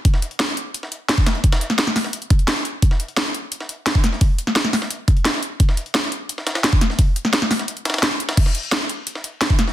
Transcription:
\new DrumStaff \with { instrumentName = "Drums" } \drummode { \time 4/4 \tempo 4 = 173 <hh bd>16 sn16 hh16 hh16 <hh sn>16 hh16 hh8 hh16 sn16 hh8 <hh sn>16 bd16 <hh sn>16 hh16 | <hh bd>16 <hh sn>16 hh16 <hh sn>16 <hh sn>16 sn16 <hh hho sn>16 sn16 hh16 hh16 <hh bd>16 hh16 <hh sn>16 hh16 hh8 | <hh bd>16 sn16 hh16 hh16 <hh sn>16 hh16 hh8 hh16 sn16 hh8 <hh sn>16 bd16 <hh sn>16 sn16 | <hh hho bd>8 hh16 sn16 <hh sn>16 sn16 <hh hho sn>16 sn16 hh8 <hh bd>16 hh16 <hh sn>16 hh16 hh8 |
<hh bd>16 sn16 hh16 hh16 <hh sn>16 hh16 hh8 hh16 sn16 <hh sn>16 <hh sn>16 <hh sn>16 bd16 <hh sn>16 sn16 | <hh hho bd>8 hh16 sn16 <hh sn>16 sn16 <hh hho sn>16 <hh sn>16 hh16 hh16 <hh sn>32 <hh sn>32 <hh sn>32 <hh sn>32 <hh sn>8 hh16 <hh sn>16 | <cymc hh bd>16 sn16 hh16 hh16 <hh sn>16 hh16 hh8 hh16 sn16 hh8 <hh sn>16 bd16 <hh sn>16 sn16 | }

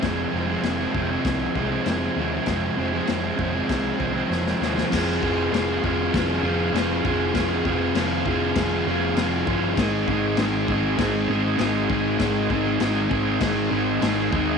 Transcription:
<<
  \new Staff \with { instrumentName = "Transistor combo organ" } { \time 4/4 \key f \minor \tempo 4 = 99 <aes' c'' aes''>1~ | <aes' c'' aes''>1 | <aes' c'' f''>1~ | <aes' c'' f''>1 |
<aes' c'' ees''>1~ | <aes' c'' ees''>1 | }
  \new Staff \with { instrumentName = "Overdriven electric guitar" } { \time 4/4 \key f \minor <f, c f aes c'>8 <c f aes c'>16 <f aes c'>16 <f, c f aes c'>16 <f aes c'>16 <c f aes c'>16 <f aes c'>8. <c f aes c'>16 <f aes c'>16 <f, c f aes c'>8 <c f aes c'>16 <f aes c'>16 | <f, c f aes c'>8 <c f aes c'>16 <f aes c'>16 <f, c f aes c'>16 <f aes c'>16 <c f aes c'>16 <f aes c'>8. <c f aes c'>16 <f aes c'>16 <f, c f aes c'>8 <c f aes c'>16 <f aes c'>16 | <f c' f' aes'>8 <f c' f' aes'>8 <f c' f' aes'>8 <f c' f' aes'>8 <f c' f' aes'>8 <f c' f' aes'>8 <f c' f' aes'>8 <f c' f' aes'>8 | <f c' f' aes'>8 <f c' f' aes'>8 <f c' f' aes'>8 <f c' f' aes'>8 <f c' f' aes'>8 <f c' f' aes'>8 <f c' f' aes'>8 <f c' f' aes'>8 |
<aes c' ees' aes'>8 <aes c' ees' aes'>8 <aes c' ees' aes'>8 <aes c' ees' aes'>8 <aes c' ees' aes'>8 <aes c' ees' aes'>8 <aes c' ees' aes'>8 <aes c' ees' aes'>8 | <aes c' ees' aes'>8 <aes c' ees' aes'>8 <aes c' ees' aes'>8 <aes c' ees' aes'>8 <aes c' ees' aes'>8 <aes c' ees' aes'>8 <aes c' ees' aes'>8 <aes c' ees' aes'>8 | }
  \new Staff \with { instrumentName = "Picked electric bass" } { \clef bass \time 4/4 \key f \minor f,,8 f,,8 f,,8 f,,8 c,8 c,8 f,,8 ees,8 | f,,8 f,,8 f,,8 f,,8 c,8 c,8 f,,8 ees,8 | f,,8 f,,8 f,,8 f,,8 f,,8 f,,8 f,,8 f,,8 | f,,8 f,,8 f,,8 f,,8 f,,8 f,,8 f,,8 g,,8 |
aes,,8 aes,,8 aes,,8 aes,,8 aes,,8 aes,,8 aes,,8 aes,,8 | aes,,8 aes,,8 aes,,8 aes,,8 aes,,8 aes,,8 aes,,8 ees,8 | }
  \new DrumStaff \with { instrumentName = "Drums" } \drummode { \time 4/4 <cymc bd sn>4 <cymc sn>8 bd8 <cymc bd sn>8 bd8 <cymc sn>4 | <cymc bd sn>4 <cymc sn>8 bd8 <cymc bd sn>8 bd8 sn16 sn16 sn16 sn16 | <cymc bd sn>8 bd8 <cymc sn>8 bd8 <cymc bd sn>4 <cymc sn>8 bd8 | <cymc bd sn>8 bd8 <cymc sn>8 bd8 <cymc bd sn>4 <cymc sn>8 bd8 |
<cymc bd sn>8 bd8 <cymc sn>8 bd8 <cymc bd sn>4 <cymc sn>8 bd8 | <cymc bd sn>8 bd8 <cymc sn>8 bd8 <cymc bd sn>4 <cymc sn>8 bd8 | }
>>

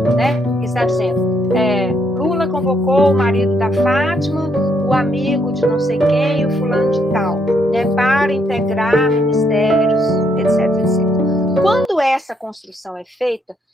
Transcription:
<<
  \new Staff \with { instrumentName = "Felt piano" } { \time 4/4 \key d \major \tempo 4 = 82 d''4 cis''4 b'4. r8 | g'4 d''4 cis''4. b'8 | d''4 c''4 bes'4. r8 | a'4 e''4 d''4. cis''8 | }
  \new Staff \with { instrumentName = "Felt piano" } { \clef bass \time 4/4 \key d \major b,8 b8 fis'8 fis8 b8 fis8 fis'8 fis8 | g,8 g8 b8 d8 g8 d8 b8 d8 | ees8 g8 g'8 g8 g'8 g8 g'8 g8 | d8 a8 d'8 fis8 a8 fis8 d'8 fis8 | }
>>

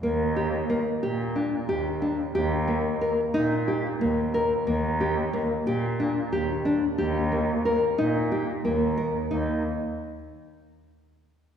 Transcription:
<<
  \new Staff \with { instrumentName = "Nylon-string guitar" } { \time 7/8 \key ees \major \tempo 4 = 90 bes8 g'8 bes8 g'8 d'8 g'8 d'8 | g'8 bes8 bes'8 ees'8 g'8 bes8 bes'8 | bes8 g'8 bes8 g'8 d'8 g'8 d'8 | g'8 bes8 bes'8 ees'8 g'8 bes8 bes'8 |
ees'8 r2. | }
  \new Staff \with { instrumentName = "Cello" } { \clef bass \time 7/8 \key ees \major ees,4. bes,4 ees,4 | ees,4. bes,4 ees,4 | ees,4. bes,4 ees,4 | ees,4. bes,4 ees,4 |
ees,8 r2. | }
>>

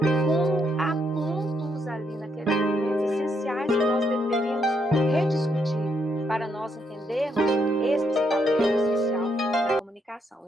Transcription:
\new Staff \with { instrumentName = "Synth keys" } { \time 4/4 \key ees \major \tempo 4 = 98 << { r1 | r2 r8 ees''8 f''8 g''8 | r1 | r4 r16 <bes' ees''>16 <d'' g''>16 <bes' ees''>8 r4 <ees'' aes''>16 <c'' f''>16 <g' c''>16 | } \\ { <ees ees' g' c''>1 | <aes ees' g' c''>2 <bes aes' c'' d'' ees''>2 | <ees ees' g' c''>1 | <aes ees' g' bes' c''>2 <bes aes' c'' ees''>2 | } >> }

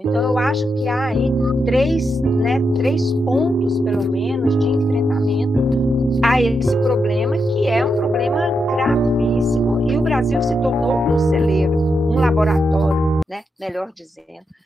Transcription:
<<
  \new Staff \with { instrumentName = "Tine electric piano" } { \time 6/8 \key aes \major \tempo 4. = 54 << { r2. | r2. | r2. | r2 <c'' f''>16 <ees'' aes''>8 <g'' c'''>16~ |
<g'' c'''>16 r4. r16 <c'' f''>8 <d'' aes''>16 <f'' bes''>16~ | <f'' bes''>16 r4. r16 g''8 c'''8 | } \\ { <ees' aes' c''>4 r8 <bes c' e' g' c''>4 r8 | <c' f' aes'>4 r8 <c' f' g'>4 r8 | <c' ees' aes'>4 r8 <bes c' e' g' c''>4 r8 | <f' g' aes' c''>4 r8 <f' g' aes' ees''>4 r8 |
<bes d' f' aes' des'' d''>4 r2 | <ees' aes' bes'>4 r8 <ees' ges' g' bes'>4 r8 | } >> }
  \new Staff \with { instrumentName = "Tine electric piano" } { \clef bass \time 6/8 \key aes \major aes,4. <c, c>4. | aes,2. | aes,4. <c, c>4. | aes,2. |
<bes,, bes,>2. | <ees, ees>4. <ees, ees>4. | }
>>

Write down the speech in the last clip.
Então, eu acho que há aí três, né, três pontos, pelo menos, de enfrentamento a esse problema, que é um problema gravíssimo, e o Brasil se tornou um celeiro, um laboratório, né, melhor dizendo,